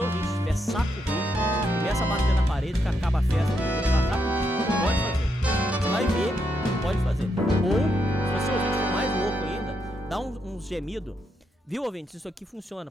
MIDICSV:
0, 0, Header, 1, 6, 480
1, 0, Start_track
1, 0, Key_signature, 1, "major"
1, 0, Tempo, 278940
1, 1347, Time_signature, 4, 2, 24, 8
1, 21730, End_track
2, 0, Start_track
2, 0, Title_t, "Trumpet section"
2, 0, Program_c, 0, 61
2, 0, Note_on_c, 0, 60, 80
2, 0, Note_on_c, 0, 65, 86
2, 0, Note_on_c, 0, 69, 79
2, 0, Note_on_c, 0, 74, 100
2, 298, Note_off_c, 0, 69, 0
2, 301, Note_off_c, 0, 60, 0
2, 1078, Note_off_c, 0, 74, 0
2, 1083, Note_off_c, 0, 65, 0
2, 1845, Note_on_c, 0, 82, 98
2, 1847, Note_on_c, 0, 67, 82
2, 1847, Note_on_c, 0, 72, 74
2, 1851, Note_on_c, 0, 75, 77
2, 2284, Note_off_c, 0, 82, 0
2, 2285, Note_off_c, 0, 67, 0
2, 2285, Note_off_c, 0, 72, 0
2, 2287, Note_off_c, 0, 75, 0
2, 2324, Note_on_c, 0, 67, 91
2, 2324, Note_on_c, 0, 81, 111
2, 2328, Note_on_c, 0, 75, 94
2, 2332, Note_on_c, 0, 72, 93
2, 2764, Note_off_c, 0, 67, 0
2, 2764, Note_off_c, 0, 81, 0
2, 2766, Note_off_c, 0, 75, 0
2, 2768, Note_off_c, 0, 72, 0
2, 2814, Note_on_c, 0, 72, 81
2, 2818, Note_on_c, 0, 70, 86
2, 2820, Note_on_c, 0, 63, 82
2, 2820, Note_on_c, 0, 79, 95
2, 3282, Note_off_c, 0, 72, 0
2, 3284, Note_off_c, 0, 70, 0
2, 3285, Note_off_c, 0, 63, 0
2, 3285, Note_off_c, 0, 79, 0
2, 3296, Note_on_c, 0, 76, 90
2, 3299, Note_on_c, 0, 83, 85
2, 3302, Note_on_c, 0, 67, 100
2, 3303, Note_on_c, 0, 84, 109
2, 4243, Note_off_c, 0, 76, 0
2, 4245, Note_off_c, 0, 83, 0
2, 4246, Note_off_c, 0, 67, 0
2, 4247, Note_off_c, 0, 84, 0
2, 5683, Note_on_c, 0, 69, 72
2, 5686, Note_on_c, 0, 66, 73
2, 5687, Note_on_c, 0, 59, 73
2, 5688, Note_on_c, 0, 74, 89
2, 6119, Note_off_c, 0, 69, 0
2, 6124, Note_off_c, 0, 66, 0
2, 6125, Note_off_c, 0, 59, 0
2, 6125, Note_off_c, 0, 74, 0
2, 6139, Note_on_c, 0, 71, 91
2, 6140, Note_on_c, 0, 69, 85
2, 6146, Note_on_c, 0, 76, 102
2, 6148, Note_on_c, 0, 62, 82
2, 6551, Note_off_c, 0, 76, 0
2, 6562, Note_off_c, 0, 62, 0
2, 6565, Note_off_c, 0, 69, 0
2, 6570, Note_off_c, 0, 71, 0
2, 6572, Note_on_c, 0, 76, 100
2, 6583, Note_on_c, 0, 62, 80
2, 6585, Note_on_c, 0, 69, 83
2, 6591, Note_on_c, 0, 71, 83
2, 7039, Note_off_c, 0, 71, 0
2, 7044, Note_off_c, 0, 76, 0
2, 7050, Note_off_c, 0, 62, 0
2, 7051, Note_off_c, 0, 69, 0
2, 7059, Note_on_c, 0, 71, 93
2, 7061, Note_on_c, 0, 79, 105
2, 7063, Note_on_c, 0, 73, 84
2, 7064, Note_on_c, 0, 64, 88
2, 8019, Note_off_c, 0, 64, 0
2, 8021, Note_off_c, 0, 73, 0
2, 8035, Note_on_c, 0, 80, 114
2, 8040, Note_on_c, 0, 64, 97
2, 8042, Note_on_c, 0, 70, 97
2, 8042, Note_on_c, 0, 73, 92
2, 8043, Note_off_c, 0, 71, 0
2, 8043, Note_off_c, 0, 79, 0
2, 8319, Note_off_c, 0, 73, 0
2, 8331, Note_on_c, 0, 82, 109
2, 8333, Note_on_c, 0, 66, 85
2, 8339, Note_on_c, 0, 73, 86
2, 8340, Note_on_c, 0, 76, 90
2, 8346, Note_off_c, 0, 80, 0
2, 8349, Note_off_c, 0, 64, 0
2, 8350, Note_off_c, 0, 70, 0
2, 8826, Note_off_c, 0, 82, 0
2, 8827, Note_off_c, 0, 66, 0
2, 8830, Note_off_c, 0, 73, 0
2, 8830, Note_off_c, 0, 76, 0
2, 9370, Note_on_c, 0, 72, 106
2, 9377, Note_on_c, 0, 62, 91
2, 9377, Note_on_c, 0, 66, 95
2, 9381, Note_on_c, 0, 57, 90
2, 9793, Note_off_c, 0, 72, 0
2, 9797, Note_off_c, 0, 62, 0
2, 9797, Note_off_c, 0, 66, 0
2, 9799, Note_off_c, 0, 57, 0
2, 9822, Note_on_c, 0, 59, 87
2, 9834, Note_on_c, 0, 66, 80
2, 9835, Note_on_c, 0, 74, 106
2, 9838, Note_on_c, 0, 69, 88
2, 9900, Note_off_c, 0, 59, 0
2, 9909, Note_off_c, 0, 66, 0
2, 9910, Note_off_c, 0, 74, 0
2, 9912, Note_off_c, 0, 69, 0
2, 10015, Note_on_c, 0, 69, 98
2, 10019, Note_on_c, 0, 74, 112
2, 10022, Note_on_c, 0, 66, 100
2, 10027, Note_on_c, 0, 59, 99
2, 10276, Note_off_c, 0, 69, 0
2, 10278, Note_off_c, 0, 74, 0
2, 10280, Note_off_c, 0, 66, 0
2, 10282, Note_off_c, 0, 59, 0
2, 10314, Note_on_c, 0, 57, 84
2, 10319, Note_on_c, 0, 66, 81
2, 10320, Note_on_c, 0, 62, 88
2, 10322, Note_on_c, 0, 72, 101
2, 10470, Note_off_c, 0, 57, 0
2, 10473, Note_off_c, 0, 62, 0
2, 10473, Note_off_c, 0, 66, 0
2, 10474, Note_off_c, 0, 72, 0
2, 10493, Note_on_c, 0, 57, 92
2, 10497, Note_on_c, 0, 62, 84
2, 10498, Note_on_c, 0, 66, 88
2, 10507, Note_on_c, 0, 71, 104
2, 10744, Note_off_c, 0, 57, 0
2, 10744, Note_off_c, 0, 66, 0
2, 10764, Note_on_c, 0, 57, 78
2, 10765, Note_on_c, 0, 66, 88
2, 10767, Note_on_c, 0, 60, 76
2, 10777, Note_off_c, 0, 62, 0
2, 10782, Note_off_c, 0, 71, 0
2, 12387, Note_off_c, 0, 57, 0
2, 12387, Note_off_c, 0, 66, 0
2, 12388, Note_off_c, 0, 60, 0
2, 12883, Note_on_c, 0, 79, 84
2, 12886, Note_on_c, 0, 62, 77
2, 12886, Note_on_c, 0, 69, 74
2, 12890, Note_on_c, 0, 71, 75
2, 13039, Note_off_c, 0, 79, 0
2, 13041, Note_off_c, 0, 62, 0
2, 13041, Note_off_c, 0, 69, 0
2, 13043, Note_off_c, 0, 71, 0
2, 13244, Note_on_c, 0, 79, 106
2, 13253, Note_on_c, 0, 69, 93
2, 13260, Note_on_c, 0, 71, 88
2, 13265, Note_on_c, 0, 62, 91
2, 18009, Note_off_c, 0, 79, 0
2, 18013, Note_off_c, 0, 69, 0
2, 18016, Note_off_c, 0, 71, 0
2, 18019, Note_off_c, 0, 62, 0
2, 21730, End_track
3, 0, Start_track
3, 0, Title_t, "Grand piano"
3, 0, Program_c, 1, 0
3, 10305, Note_on_c, 1, 54, 67
3, 10307, Note_on_c, 1, 62, 57
3, 10311, Note_on_c, 1, 59, 56
3, 10316, Note_on_c, 1, 57, 58
3, 10321, Note_on_c, 1, 66, 74
3, 10459, Note_off_c, 1, 54, 0
3, 10460, Note_off_c, 1, 62, 0
3, 10461, Note_off_c, 1, 59, 0
3, 10464, Note_off_c, 1, 57, 0
3, 10466, Note_off_c, 1, 66, 0
3, 12690, Note_on_c, 1, 43, 87
3, 12697, Note_on_c, 1, 54, 66
3, 12705, Note_on_c, 1, 62, 80
3, 12709, Note_on_c, 1, 57, 71
3, 12710, Note_on_c, 1, 59, 77
3, 12715, Note_on_c, 1, 64, 88
3, 12846, Note_off_c, 1, 43, 0
3, 12863, Note_off_c, 1, 57, 0
3, 12864, Note_off_c, 1, 54, 0
3, 12872, Note_on_c, 1, 43, 66
3, 12874, Note_on_c, 1, 50, 57
3, 12877, Note_off_c, 1, 59, 0
3, 12888, Note_off_c, 1, 64, 0
3, 12889, Note_on_c, 1, 57, 57
3, 12890, Note_on_c, 1, 54, 60
3, 12903, Note_on_c, 1, 59, 54
3, 12914, Note_on_c, 1, 64, 70
3, 13046, Note_off_c, 1, 43, 0
3, 13047, Note_off_c, 1, 50, 0
3, 13055, Note_off_c, 1, 54, 0
3, 13055, Note_off_c, 1, 57, 0
3, 13061, Note_off_c, 1, 59, 0
3, 13067, Note_off_c, 1, 64, 0
3, 13247, Note_on_c, 1, 43, 61
3, 13256, Note_on_c, 1, 50, 64
3, 13262, Note_on_c, 1, 54, 58
3, 13271, Note_on_c, 1, 57, 60
3, 13289, Note_on_c, 1, 59, 61
3, 13290, Note_on_c, 1, 64, 81
3, 13320, Note_off_c, 1, 62, 0
3, 19283, Note_off_c, 1, 43, 0
3, 19288, Note_off_c, 1, 50, 0
3, 19291, Note_off_c, 1, 54, 0
3, 19296, Note_off_c, 1, 57, 0
3, 19304, Note_off_c, 1, 59, 0
3, 19305, Note_off_c, 1, 64, 0
3, 21730, End_track
4, 0, Start_track
4, 0, Title_t, "Trombone section"
4, 0, Program_c, 2, 61
4, 0, Note_on_c, 2, 53, 85
4, 0, Note_on_c, 2, 57, 81
4, 0, Note_on_c, 2, 62, 83
4, 284, Note_off_c, 2, 57, 0
4, 1064, Note_off_c, 2, 62, 0
4, 1066, Note_off_c, 2, 53, 0
4, 1827, Note_on_c, 2, 51, 68
4, 1828, Note_on_c, 2, 58, 73
4, 1834, Note_on_c, 2, 55, 64
4, 2274, Note_off_c, 2, 51, 0
4, 2275, Note_off_c, 2, 58, 0
4, 2278, Note_off_c, 2, 55, 0
4, 2310, Note_on_c, 2, 51, 88
4, 2311, Note_on_c, 2, 57, 87
4, 2321, Note_on_c, 2, 46, 86
4, 2756, Note_off_c, 2, 51, 0
4, 2757, Note_off_c, 2, 57, 0
4, 2762, Note_off_c, 2, 46, 0
4, 2803, Note_on_c, 2, 67, 85
4, 2810, Note_on_c, 2, 58, 82
4, 2813, Note_on_c, 2, 63, 84
4, 3272, Note_on_c, 2, 60, 101
4, 3276, Note_off_c, 2, 67, 0
4, 3276, Note_on_c, 2, 55, 104
4, 3280, Note_off_c, 2, 58, 0
4, 3280, Note_on_c, 2, 52, 96
4, 3281, Note_off_c, 2, 63, 0
4, 4231, Note_off_c, 2, 60, 0
4, 4233, Note_off_c, 2, 55, 0
4, 4235, Note_off_c, 2, 52, 0
4, 5664, Note_on_c, 2, 59, 66
4, 5667, Note_on_c, 2, 54, 71
4, 5678, Note_on_c, 2, 62, 68
4, 6102, Note_off_c, 2, 59, 0
4, 6104, Note_off_c, 2, 54, 0
4, 6120, Note_off_c, 2, 62, 0
4, 6123, Note_on_c, 2, 59, 81
4, 6124, Note_on_c, 2, 54, 91
4, 6128, Note_on_c, 2, 64, 79
4, 6553, Note_off_c, 2, 54, 0
4, 6562, Note_off_c, 2, 64, 0
4, 6563, Note_off_c, 2, 59, 0
4, 6574, Note_on_c, 2, 54, 84
4, 6582, Note_on_c, 2, 64, 88
4, 6584, Note_on_c, 2, 59, 83
4, 7045, Note_off_c, 2, 54, 0
4, 7045, Note_off_c, 2, 59, 0
4, 7050, Note_off_c, 2, 64, 0
4, 7066, Note_on_c, 2, 59, 99
4, 7066, Note_on_c, 2, 67, 98
4, 7068, Note_on_c, 2, 64, 98
4, 8046, Note_off_c, 2, 59, 0
4, 8046, Note_off_c, 2, 67, 0
4, 8047, Note_off_c, 2, 64, 0
4, 8047, Note_on_c, 2, 56, 100
4, 8330, Note_on_c, 2, 49, 92
4, 8330, Note_on_c, 2, 58, 93
4, 8335, Note_on_c, 2, 52, 91
4, 8352, Note_off_c, 2, 56, 0
4, 8825, Note_off_c, 2, 49, 0
4, 8825, Note_off_c, 2, 58, 0
4, 8828, Note_off_c, 2, 52, 0
4, 9390, Note_on_c, 2, 57, 97
4, 9393, Note_on_c, 2, 54, 87
4, 9397, Note_on_c, 2, 60, 96
4, 9804, Note_off_c, 2, 57, 0
4, 9805, Note_off_c, 2, 54, 0
4, 9808, Note_off_c, 2, 60, 0
4, 9832, Note_on_c, 2, 57, 84
4, 9839, Note_on_c, 2, 54, 84
4, 9843, Note_on_c, 2, 62, 96
4, 9908, Note_off_c, 2, 57, 0
4, 9913, Note_off_c, 2, 54, 0
4, 9917, Note_off_c, 2, 62, 0
4, 10019, Note_on_c, 2, 57, 99
4, 10021, Note_on_c, 2, 54, 98
4, 10031, Note_on_c, 2, 62, 88
4, 10278, Note_off_c, 2, 57, 0
4, 10279, Note_off_c, 2, 54, 0
4, 10285, Note_off_c, 2, 62, 0
4, 10300, Note_on_c, 2, 60, 92
4, 10462, Note_off_c, 2, 60, 0
4, 10478, Note_on_c, 2, 54, 92
4, 10485, Note_on_c, 2, 59, 83
4, 10488, Note_on_c, 2, 50, 88
4, 10767, Note_off_c, 2, 54, 0
4, 10770, Note_off_c, 2, 59, 0
4, 10772, Note_off_c, 2, 50, 0
4, 10775, Note_on_c, 2, 45, 80
4, 10778, Note_on_c, 2, 48, 85
4, 10784, Note_on_c, 2, 54, 79
4, 12392, Note_off_c, 2, 45, 0
4, 12393, Note_off_c, 2, 48, 0
4, 12397, Note_off_c, 2, 54, 0
4, 12848, Note_on_c, 2, 50, 95
4, 12854, Note_on_c, 2, 43, 92
4, 12857, Note_on_c, 2, 54, 96
4, 12861, Note_on_c, 2, 59, 94
4, 13021, Note_off_c, 2, 50, 0
4, 13024, Note_off_c, 2, 43, 0
4, 13026, Note_off_c, 2, 54, 0
4, 13028, Note_off_c, 2, 59, 0
4, 13245, Note_on_c, 2, 59, 119
4, 13246, Note_on_c, 2, 43, 119
4, 13248, Note_on_c, 2, 50, 111
4, 13252, Note_on_c, 2, 54, 120
4, 18009, Note_off_c, 2, 59, 0
4, 18010, Note_off_c, 2, 43, 0
4, 18011, Note_off_c, 2, 50, 0
4, 18012, Note_off_c, 2, 54, 0
4, 21730, End_track
5, 0, Start_track
5, 0, Title_t, "Upright bass"
5, 0, Program_c, 3, 32
5, 0, Note_on_c, 3, 41, 101
5, 353, Note_off_c, 3, 41, 0
5, 370, Note_on_c, 3, 43, 95
5, 838, Note_off_c, 3, 43, 0
5, 849, Note_on_c, 3, 44, 97
5, 1323, Note_off_c, 3, 44, 0
5, 1353, Note_on_c, 3, 48, 94
5, 1805, Note_off_c, 3, 48, 0
5, 1816, Note_on_c, 3, 43, 93
5, 2288, Note_off_c, 3, 43, 0
5, 2304, Note_on_c, 3, 36, 88
5, 2772, Note_off_c, 3, 36, 0
5, 2785, Note_on_c, 3, 34, 97
5, 3246, Note_off_c, 3, 34, 0
5, 3256, Note_on_c, 3, 33, 98
5, 3728, Note_off_c, 3, 33, 0
5, 3752, Note_on_c, 3, 35, 106
5, 4217, Note_off_c, 3, 35, 0
5, 4244, Note_on_c, 3, 38, 92
5, 4389, Note_on_c, 3, 36, 69
5, 4414, Note_off_c, 3, 38, 0
5, 4533, Note_off_c, 3, 36, 0
5, 4543, Note_on_c, 3, 33, 66
5, 4695, Note_off_c, 3, 33, 0
5, 4704, Note_on_c, 3, 33, 108
5, 5172, Note_off_c, 3, 33, 0
5, 5194, Note_on_c, 3, 35, 95
5, 5652, Note_off_c, 3, 35, 0
5, 5662, Note_on_c, 3, 31, 107
5, 6131, Note_off_c, 3, 31, 0
5, 6147, Note_on_c, 3, 33, 90
5, 6613, Note_off_c, 3, 33, 0
5, 6621, Note_on_c, 3, 35, 99
5, 6794, Note_on_c, 3, 31, 70
5, 6820, Note_off_c, 3, 35, 0
5, 6928, Note_off_c, 3, 31, 0
5, 6938, Note_on_c, 3, 30, 72
5, 7091, Note_off_c, 3, 30, 0
5, 7109, Note_on_c, 3, 37, 94
5, 7565, Note_off_c, 3, 37, 0
5, 7576, Note_on_c, 3, 40, 106
5, 8046, Note_off_c, 3, 40, 0
5, 8056, Note_on_c, 3, 42, 93
5, 8526, Note_off_c, 3, 42, 0
5, 8537, Note_on_c, 3, 46, 102
5, 9007, Note_off_c, 3, 46, 0
5, 9017, Note_on_c, 3, 47, 89
5, 9479, Note_off_c, 3, 47, 0
5, 9490, Note_on_c, 3, 43, 100
5, 9951, Note_off_c, 3, 43, 0
5, 9961, Note_on_c, 3, 42, 87
5, 10427, Note_off_c, 3, 42, 0
5, 10438, Note_on_c, 3, 40, 100
5, 10916, Note_off_c, 3, 40, 0
5, 10942, Note_on_c, 3, 38, 99
5, 11398, Note_off_c, 3, 38, 0
5, 11408, Note_on_c, 3, 36, 108
5, 11576, Note_off_c, 3, 36, 0
5, 11576, Note_on_c, 3, 33, 54
5, 11720, Note_off_c, 3, 33, 0
5, 11730, Note_on_c, 3, 30, 69
5, 11867, Note_off_c, 3, 30, 0
5, 11877, Note_on_c, 3, 35, 96
5, 12356, Note_off_c, 3, 35, 0
5, 12374, Note_on_c, 3, 33, 102
5, 12845, Note_off_c, 3, 33, 0
5, 12865, Note_on_c, 3, 31, 102
5, 13030, Note_off_c, 3, 31, 0
5, 13256, Note_on_c, 3, 31, 100
5, 19219, Note_off_c, 3, 31, 0
5, 21730, End_track
6, 0, Start_track
6, 0, Title_t, "Drums"
6, 207, Note_on_c, 9, 51, 54
6, 379, Note_off_c, 9, 51, 0
6, 395, Note_on_c, 9, 51, 67
6, 567, Note_off_c, 9, 51, 0
6, 878, Note_on_c, 9, 44, 61
6, 1051, Note_off_c, 9, 44, 0
6, 1168, Note_on_c, 9, 38, 79
6, 1340, Note_off_c, 9, 38, 0
6, 1352, Note_on_c, 9, 36, 78
6, 1353, Note_on_c, 9, 49, 90
6, 1524, Note_off_c, 9, 36, 0
6, 1525, Note_off_c, 9, 49, 0
6, 1835, Note_on_c, 9, 44, 66
6, 1835, Note_on_c, 9, 51, 85
6, 2007, Note_off_c, 9, 44, 0
6, 2007, Note_off_c, 9, 51, 0
6, 2317, Note_on_c, 9, 51, 62
6, 2489, Note_off_c, 9, 51, 0
6, 2609, Note_on_c, 9, 38, 58
6, 2782, Note_off_c, 9, 38, 0
6, 2793, Note_on_c, 9, 44, 64
6, 2793, Note_on_c, 9, 51, 80
6, 2965, Note_off_c, 9, 44, 0
6, 2965, Note_off_c, 9, 51, 0
6, 3098, Note_on_c, 9, 51, 53
6, 3270, Note_off_c, 9, 51, 0
6, 3285, Note_on_c, 9, 51, 70
6, 3457, Note_off_c, 9, 51, 0
6, 3761, Note_on_c, 9, 44, 70
6, 3761, Note_on_c, 9, 51, 90
6, 3933, Note_off_c, 9, 44, 0
6, 3933, Note_off_c, 9, 51, 0
6, 4074, Note_on_c, 9, 51, 56
6, 4244, Note_off_c, 9, 51, 0
6, 4244, Note_on_c, 9, 51, 75
6, 4416, Note_off_c, 9, 51, 0
6, 4732, Note_on_c, 9, 44, 54
6, 4732, Note_on_c, 9, 51, 87
6, 4904, Note_off_c, 9, 44, 0
6, 4904, Note_off_c, 9, 51, 0
6, 5018, Note_on_c, 9, 36, 55
6, 5025, Note_on_c, 9, 51, 59
6, 5190, Note_off_c, 9, 36, 0
6, 5197, Note_off_c, 9, 51, 0
6, 5216, Note_on_c, 9, 51, 72
6, 5388, Note_off_c, 9, 51, 0
6, 5685, Note_on_c, 9, 44, 55
6, 5685, Note_on_c, 9, 51, 82
6, 5848, Note_on_c, 9, 38, 32
6, 5857, Note_off_c, 9, 44, 0
6, 5857, Note_off_c, 9, 51, 0
6, 5980, Note_on_c, 9, 51, 60
6, 5997, Note_off_c, 9, 38, 0
6, 5997, Note_on_c, 9, 38, 55
6, 6152, Note_off_c, 9, 51, 0
6, 6156, Note_on_c, 9, 51, 72
6, 6169, Note_off_c, 9, 38, 0
6, 6328, Note_off_c, 9, 51, 0
6, 6637, Note_on_c, 9, 44, 60
6, 6637, Note_on_c, 9, 51, 81
6, 6809, Note_off_c, 9, 44, 0
6, 6809, Note_off_c, 9, 51, 0
6, 6925, Note_on_c, 9, 51, 52
6, 7097, Note_off_c, 9, 51, 0
6, 7108, Note_on_c, 9, 51, 76
6, 7280, Note_off_c, 9, 51, 0
6, 7595, Note_on_c, 9, 44, 68
6, 7767, Note_off_c, 9, 44, 0
6, 7889, Note_on_c, 9, 38, 70
6, 8061, Note_off_c, 9, 38, 0
6, 8071, Note_on_c, 9, 38, 82
6, 8243, Note_off_c, 9, 38, 0
6, 8364, Note_on_c, 9, 36, 89
6, 8367, Note_on_c, 9, 49, 84
6, 8536, Note_off_c, 9, 36, 0
6, 8539, Note_off_c, 9, 49, 0
6, 8547, Note_on_c, 9, 44, 57
6, 8719, Note_off_c, 9, 44, 0
6, 8846, Note_on_c, 9, 36, 83
6, 8852, Note_on_c, 9, 49, 94
6, 9018, Note_off_c, 9, 36, 0
6, 9025, Note_off_c, 9, 49, 0
6, 9328, Note_on_c, 9, 36, 95
6, 9335, Note_on_c, 9, 49, 82
6, 9500, Note_off_c, 9, 36, 0
6, 9507, Note_off_c, 9, 49, 0
6, 9520, Note_on_c, 9, 44, 66
6, 9692, Note_off_c, 9, 44, 0
6, 10002, Note_on_c, 9, 51, 76
6, 10175, Note_off_c, 9, 51, 0
6, 10478, Note_on_c, 9, 38, 74
6, 10482, Note_on_c, 9, 44, 71
6, 10482, Note_on_c, 9, 51, 83
6, 10650, Note_off_c, 9, 38, 0
6, 10654, Note_off_c, 9, 44, 0
6, 10654, Note_off_c, 9, 51, 0
6, 10782, Note_on_c, 9, 51, 54
6, 10954, Note_off_c, 9, 51, 0
6, 10970, Note_on_c, 9, 51, 70
6, 11142, Note_off_c, 9, 51, 0
6, 11443, Note_on_c, 9, 38, 75
6, 11447, Note_on_c, 9, 44, 60
6, 11447, Note_on_c, 9, 51, 79
6, 11616, Note_off_c, 9, 38, 0
6, 11619, Note_off_c, 9, 44, 0
6, 11619, Note_off_c, 9, 51, 0
6, 11733, Note_on_c, 9, 51, 61
6, 11906, Note_off_c, 9, 51, 0
6, 11924, Note_on_c, 9, 51, 64
6, 12097, Note_off_c, 9, 51, 0
6, 12393, Note_on_c, 9, 47, 55
6, 12397, Note_on_c, 9, 44, 54
6, 12565, Note_off_c, 9, 47, 0
6, 12569, Note_off_c, 9, 44, 0
6, 12682, Note_on_c, 9, 47, 75
6, 12854, Note_off_c, 9, 47, 0
6, 12871, Note_on_c, 9, 36, 56
6, 12879, Note_on_c, 9, 38, 68
6, 13043, Note_off_c, 9, 36, 0
6, 13051, Note_off_c, 9, 38, 0
6, 13259, Note_on_c, 9, 36, 57
6, 13270, Note_on_c, 9, 49, 70
6, 13431, Note_off_c, 9, 36, 0
6, 13442, Note_off_c, 9, 49, 0
6, 21730, End_track
0, 0, End_of_file